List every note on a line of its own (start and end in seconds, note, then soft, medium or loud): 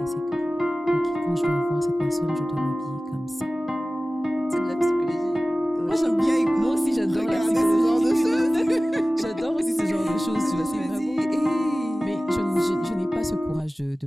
0.00 2.34 C#4 medium
0.00 0.31 D#4 medium
0.00 0.59 F4 medium
0.32 1.15 D#4 medium
0.60 0.87 F4 medium
0.87 1.43 F4 medium
1.15 2.00 D#4 medium
1.43 3.96 F4 medium
2.00 3.40 D#4 medium
2.28 2.56 C4 medium
2.57 3.68 C4 medium
3.41 4.24 D#4 medium
3.68 6.18 C4 medium
4.24 5.07 D#4 medium
4.52 4.80 F4 medium
4.81 5.97 F4 medium
5.08 5.35 D#4 medium
5.35 5.97 D#4 medium
5.91 7.28 E4 medium
6.19 7.56 C4 medium
6.46 8.10 D4 medium
7.28 8.39 E4 medium
7.56 10.06 C4 medium
8.11 8.95 D4 medium
8.39 8.66 E4 medium
8.67 9.22 E4 medium
8.95 9.85 D4 medium
9.23 9.85 E4 medium
9.79 11.17 D#4 medium
10.07 10.34 C4 medium
10.35 11.45 C4 medium
11.18 12.00 D#4 medium
11.45 13.60 C4 medium
12.01 12.84 D#4 medium
12.28 12.55 F4 medium
12.56 13.60 F4 medium
12.84 13.11 D#4 medium
13.12 13.60 D#4 medium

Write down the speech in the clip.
Et c'est que, ok, quand je dois voir cette personne, je dois m'habiller comme ça. C'est de la psychologie. Moi, j'aime bien écouter. Moi aussi, j'adore la Regarder ce psychologie. genre de choses. j'adore aussi ce genre de choses. Tu vois, je me vraiment- dis, hey, Mais je, n'ai pas ce courage de, de